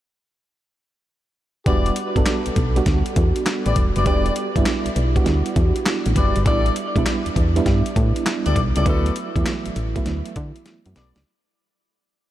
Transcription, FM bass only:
1.66 1.91 E1 loud
2.16 2.24 G1 medium
2.47 2.51 B1 soft
2.57 2.81 B1 medium
2.86 3.03 D2 medium
3.17 3.33 E2 loud
3.66 3.75 A1 medium
3.76 3.93 E1 medium
3.96 4.08 F#1 medium
4.06 4.31 E1 loud
4.56 4.64 G1 medium
4.86 4.90 B1 medium
4.96 5.21 B1 medium
5.26 5.43 D2 loud
5.56 5.73 E2 loud
6.06 6.15 A1 medium
6.16 6.33 F#1 medium
6.36 6.48 G1 medium
6.46 6.71 A1 loud
6.96 7.04 B1 medium
7.26 7.30 E2 soft
7.36 7.61 E2 medium
7.66 7.83 G2 loud
7.96 8.13 A2 loud
8.47 8.55 D2 medium
8.56 8.73 B1 medium
8.77 8.85 C#2 medium
8.86 9.11 D2 loud
9.36 9.44 E2 medium
9.67 9.70 A1 soft
9.76 10.01 A1 medium
10.06 10.23 D2 medium
10.36 10.53 D3 loud
10.86 10.95 F#2 medium
10.97 11.13 B1 medium
11.16 11.25 C#2 loud

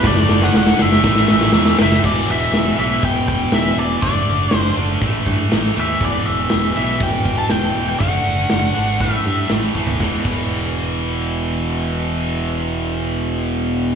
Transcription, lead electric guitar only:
0.07 0.44 D5 loud
0.44 0.54 F#5 loud
0.57 0.81 F#5 loud
0.82 1.76 E5 loud
1.82 2.05 E5 medium
2.06 2.28 D5 medium
2.31 2.78 E5 medium
2.79 3.02 E5 medium
3.05 3.27 G5 loud
3.28 3.54 G5 medium
3.54 3.79 E5 medium
3.80 4.02 D5 medium
4.03 4.55 D5 medium
4.55 4.74 C5 medium
5.80 6.04 E5 medium
6.05 6.26 D5 medium
6.26 6.75 E5 medium
6.77 7.00 E5 medium
7.03 7.37 G5 medium
7.39 7.51 A5 medium
7.51 7.88 G5 medium
7.89 7.99 G5 medium
8.00 9.04 F#5 medium
9.01 9.48 E5 medium

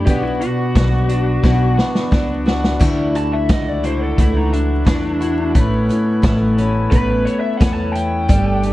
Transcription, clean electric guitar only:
0.00 1.08 D4 medium
0.06 1.78 B2 medium
0.76 1.76 F#4 medium
1.09 2.11 D4 medium
1.43 2.81 B3 medium
1.77 2.45 F#4 medium
2.12 2.81 D4 medium
2.46 2.81 F#4 medium
2.80 4.52 D3 medium
3.50 4.52 E4 medium
3.84 4.86 D4 medium
4.19 6.91 A3 medium
4.53 5.20 E4 medium
4.87 5.56 D4 medium
5.21 5.56 E4 medium
5.56 7.27 A2 medium
6.25 7.25 E4 medium
6.59 7.59 C#4 medium
6.91 8.29 B3 medium
7.26 7.94 E4 medium
7.60 8.29 C#4 medium
7.96 8.30 E4 medium
8.30 8.73 G3 medium

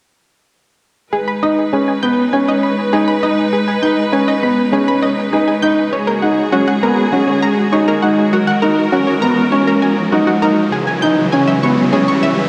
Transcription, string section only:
1.11 5.88 G#3 medium
1.11 5.88 D#4 medium
1.11 5.88 B4 medium
5.91 10.68 G#3 medium
5.91 10.68 F#4 medium
5.91 8.30 G#4 medium
8.33 10.70 A#4 medium
10.72 12.48 C#3 medium
10.72 12.48 E3 medium
10.72 12.48 G#3 medium

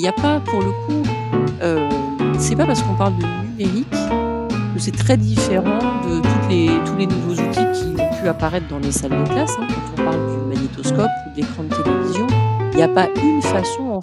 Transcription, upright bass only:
0.00 0.16 E2 medium
0.17 0.59 G2 medium
0.60 1.02 A2 medium
1.04 1.46 A#2 medium
1.47 1.89 F#2 medium
1.90 2.32 E2 medium
2.33 2.76 D2 medium
2.77 3.19 A1 medium
3.20 3.34 A#1 medium
3.34 3.49 G#1 medium
3.49 3.63 F1 medium
3.63 4.05 C2 medium
4.06 4.49 D2 medium
4.50 4.92 A#1 medium
4.93 5.35 A1 medium
5.36 5.78 E2 medium
5.80 6.22 C#2 medium
6.23 6.65 G#2 medium
6.66 7.08 E2 medium
7.09 7.52 B2 medium
7.53 7.66 A2 medium
7.66 7.80 G2 medium
7.80 7.94 E2 medium
7.95 8.38 E2 loud
8.39 8.81 D2 medium
8.82 9.24 C#2 medium
9.25 9.52 A1 medium
9.53 muted upright bass stroke soft
9.68 10.11 B1 medium
10.12 10.54 A1 medium
10.55 10.98 C2 medium
10.98 11.41 D2 medium
11.42 11.84 F#2 medium
11.85 12.27 G2 medium
12.29 12.71 A2 medium
12.72 12.98 B2 medium
13.00 muted upright bass stroke soft
13.15 13.57 G2 medium
13.58 13.96 F#2 medium

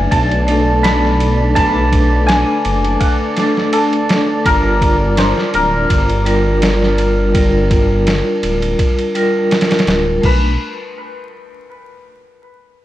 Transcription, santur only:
0.00 0.23 E5 loud
0.00 0.44 F#5 loud
0.00 0.17 G#5 loud
0.11 1.55 A5 loud
0.83 2.63 B5 loud
1.55 2.33 A5 loud
2.27 3.79 G#5 loud
3.00 5.15 F#5 loud
3.73 4.52 A4 medium
4.46 5.54 A#4 loud
5.18 7.82 C5 medium
5.55 9.48 A#4 medium
10.25 10.58 B4 medium

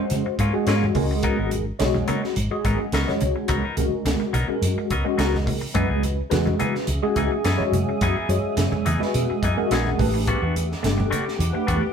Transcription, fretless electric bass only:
0.11 0.22 C#3 medium
0.26 muted fretless electric bass stroke soft
0.39 0.50 G#2 medium
0.67 0.88 G#2 medium
0.95 1.28 C#2 medium
1.39 1.70 G#1 medium
1.80 2.01 B1 medium
2.37 2.48 G#1 medium
2.51 muted fretless electric bass stroke soft
2.65 2.76 G#1 medium
2.93 3.04 C#2 medium
3.21 3.33 C#2 medium
3.49 3.60 C#2 loud
3.77 3.88 C#2 medium
3.92 muted fretless electric bass stroke soft
4.05 4.17 C#2 medium
4.33 4.45 B1 medium
4.62 4.73 F#2 medium
4.76 muted fretless electric bass stroke soft
4.90 5.02 C#2 medium
5.18 5.51 C#2 medium
5.61 muted fretless electric bass stroke soft
5.75 5.86 F#2 loud
5.90 6.21 C#2 medium
6.31 6.53 E2 medium
6.87 6.99 C#2 medium
7.16 7.28 C#2 medium
7.45 7.56 F#2 medium
7.72 7.83 F#2 medium
8.01 8.13 F#2 medium
8.29 8.40 F#2 medium
8.43 muted fretless electric bass stroke soft
8.57 8.68 F#2 medium
8.73 muted fretless electric bass stroke soft
8.86 8.97 E2 medium
9.02 muted fretless electric bass stroke soft
9.15 9.26 B2 medium
9.31 muted fretless electric bass stroke soft
9.43 9.54 F#2 medium
9.71 9.92 A#1 medium
9.99 10.32 A1 medium
10.42 10.74 E2 medium
10.84 11.05 G1 medium
11.39 11.51 E2 medium
11.54 muted fretless electric bass stroke soft
11.68 11.80 E2 medium

